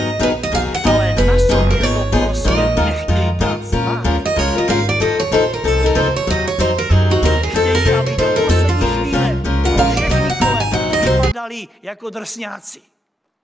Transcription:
Already playing: G#1 D#5
0.19 A#1 D#3 F#3 B3 D#4 G#4 B4
0.43 D#5
0.52 B1 D#3 F#3 B3 D#4 G#4 F5
0.72 F#5, muted upright bass stroke
0.84 G#1 D#3 F#3 B3 D#4 G#4 D#5
1.17 F1 F3 B3 D#4 G#4 B4
1.49 F#1 F3 B3 D#4 G#4
1.71 A#4
1.80 G#1 F3 B3 D#4 G#4 C#5
2.12 A1 F3 B3 D#4 G#4
2.44 A#1 D#3 G#3 D#4 F4 A#4 D#5
2.77 D#2 D#3 G#3 D#4 F4 A#4
3.08 F2 D#3 G#3 D#4 F4 A#4
3.40 G#2 D#3 G#3 D#4 F4 A#4
3.72 A#2 F3 G#3 C#4 F4 A#4
4.04 D#2 F3 G#3 C#4 F4 A#4
4.24 D#5, muted upright bass stroke
4.36 C#2 F3 G#3 C#4 F4 A#4 C#5
4.55 C#4 F4 A#4 D#5, muted upright bass stroke
4.68 G#1 F3 G#3 C#4 F4 A#4 F5
4.89 D5
5.00 A1 F3 C4 D#4 A4 D#5
5.20 C#5
5.31 A#1 F3 C4 D#4 A4 C5
5.53 A#4
5.64 C2 F3 C4 D#4 A4
5.82 C4 D#4 A4 A#4
5.95 C#2 F3 C4 D#4 A4 C5
6.15 C#5, muted upright bass stroke
6.27 D#2 C3 F#3 C4 D#4 D#5
6.48 C#5
6.58 F2 C3 F#3 C4 D#4 C5
6.78 A#4
6.90 F#2 C3 F#3 C4 D#4 G#4
7.10 F#3 C4 D#4 F#4
7.22 D#2 C3 F#3 C4 D#4 A#4
7.43 G#4
7.53 F2 F3 C4 D#4 A4
7.75 A#4
7.85 C3 F3 C4 D#4 A4 C5
8.06 C#5
8.17 A2 F3 C4 D#4 A4 C5
8.36 C4 D#4 A4 A#4
8.49 F2 F3 C4 D#4 A4
8.69 F4
8.81 A#1 F3 G#3 C#4 F4 A#4
9.12 C2 F3 G#3 C#4 F4 A#4
9.44 C#2 F3 G#3 C#4 F4 A#4
9.64 C#4 F4 A#4 F#5
9.76 A#1 F3 G#3 C#4 F4 A#4 F5
9.97 D5
10.07 C2 C3 F#3 C4 D#4
10.11 D#5
10.27 F#5, muted upright bass stroke
10.40 G#1 C3 F#3 C4 D#4 A#5
10.60 G#5
10.71 A#1 C3 F#3 C4 D#4 F#5
10.90 F#3 C4 D#4 D#5
11.02 C2 C3 F#3 C4 D#4
11.06 C5
11.23 G#4

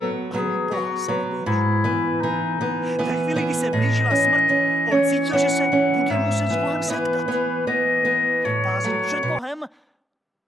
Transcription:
Already playing: F#3 B3 A4
0.34 F#3 B3 G#4
0.71 F#3 B3 F#4
1.08 F#3 B3
1.46 G#2 E4
1.84 E3 B3
2.21 E3 B3 D#4
2.61 E3 B3
2.99 E3 B3
3.36 E3 B3
3.73 A2 D#5
4.10 E3 C#4
4.49 E3 C#4
4.91 E3 C#4 C#5
5.32 E3 C#4 F#5
5.72 E3 C#4
6.10 G#2 E5
6.50 E3 B3
6.89 E3 B3 B4
7.28 E3 B3
7.67 E3 B3 D#5
8.05 E3 B3
8.44 A2 C#5
8.84 F#3 A3
9.23 B2

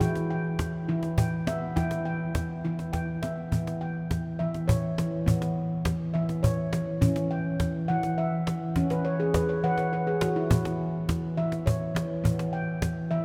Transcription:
0.00 E3 E4 G5, cajon bass
0.15 cajon slap
0.30 G5
0.45 cajon slap
0.59 cajon bass, cajon slap
0.88 E3 E4, cajon slap
1.03 cajon slap
1.18 G5, cajon bass
1.32 cajon slap
1.47 B3 E5, cajon slap
1.76 E3 E4 G5, cajon bass, cajon slap
1.91 cajon slap
2.05 G5
2.35 cajon bass, cajon slap
2.64 E3 E4, cajon slap
2.79 cajon slap
2.93 G5, cajon bass, cajon slap
3.22 B3 E5, cajon slap
3.38 cajon slap
3.52 E3 B3, cajon bass
3.67 cajon slap
3.81 G5
4.11 E3, cajon bass, cajon slap
4.39 E3 E5
4.54 cajon slap
4.68 C#5, cajon bass
4.98 E3, cajon slap
5.26 E3 B3, cajon bass
5.42 cajon slap
5.85 E3, cajon bass, cajon slap
6.14 E3 E5
6.29 cajon slap
6.43 C#5, cajon bass
6.73 E3, cajon slap
7.01 E3 C#4, cajon bass
7.16 cajon slap
7.31 G5
7.60 E3, cajon bass, cajon slap
7.88 E3 F#5
8.03 cajon slap
8.18 E5
8.47 E3, cajon slap
8.76 E3 C#4, cajon bass, cajon slap
8.90 B4, cajon slap
9.05 C#5
9.20 G#4
9.34 E3 B4, cajon bass, cajon slap
9.49 C#5
9.63 E3 B4 F#5, cajon slap
9.78 C#5, cajon slap
9.93 B4
10.07 G#4
10.21 E3 F#4, cajon slap
10.36 E4
10.50 E3 B3, cajon bass
10.65 cajon slap
11.09 E3, cajon bass, cajon slap
11.37 E3 E5
11.52 cajon slap
11.66 C#5, cajon bass
11.95 E3, cajon slap
12.24 E3 B3, cajon bass
12.39 cajon slap
12.53 G5
12.82 E3, cajon bass, cajon slap
13.11 E3 E5

